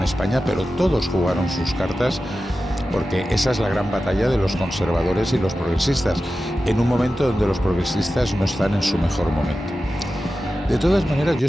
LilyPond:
<<
  \new Staff \with { instrumentName = "Overdriven electric guitar" } { \clef bass \time 4/4 \key g \minor \tempo 4 = 147 <g, d g>4 <f, c f>4 <f, c f>4 <c g c'>4 | <g, d g bes d'>4. <g, d g bes d'>4. <g, d g bes d'>4 | <g, d g bes d'>4. <g, d g bes d'>4. <g, d g bes d'>4 | <f, c f a c'>4. <f, c f a c'>4. <f, c f a c'>4 |
<f, c f a c'>4. <f, c f a c'>4. <f, c f a c'>4 | <g, d g bes d'>4. <g, d g bes d'>4. <g, d g bes d'>4 | <g, d g bes d'>4. <g, d g bes d'>4. <g, d g bes d'>4 | }
  \new Staff \with { instrumentName = "Fingered electric bass" } { \clef bass \time 4/4 \key g \minor g,,4 f,,4 f,,4 c,4 | g,,8 c,8 g,,8 g,8 g,,4 g,,8 f,8 | g,,8 g,,8 g,,8 g,,8 g,8 g,8 f,,8 g,,8 | f,,8 bes,,8 f,,8 f,8 f,,4 f,,8 ees,8 |
f,,8 f,,8 f,,8 f,,8 f,8 f,8 ees,8 f,,8 | g,,8 c,8 g,,8 g,8 g,,4 g,,8 f,8 | g,,8 g,,8 g,,8 g,,8 g,8 g,8 f,,8 ees,8 | }
  \new DrumStaff \with { instrumentName = "Drums" } \drummode { \time 4/4 <hho bd>8 hho8 <hho sn>8 hho8 <hho bd>8 hho8 <hho sn>8 sn16 sn16 | <cymc bd>4 <hho sn>4 <hho bd>8 bd8 <hho sn>4 | <hho bd>4 <hho sn>4 <hho bd>8 bd8 <hho sn>16 sn8. | <hho bd>4 <hho sn>4 <hho bd>8 bd8 <hho sn>4 |
<hho bd>4 <hho sn>4 <hho bd>8 bd8 sn16 sn16 sn16 sn16 | <hho bd>4 <hho sn>4 <hho bd>8 bd8 <hho sn>4 | <hho bd>4 <hho sn>4 <hho bd>8 bd8 <hho sn>16 sn8. | }
>>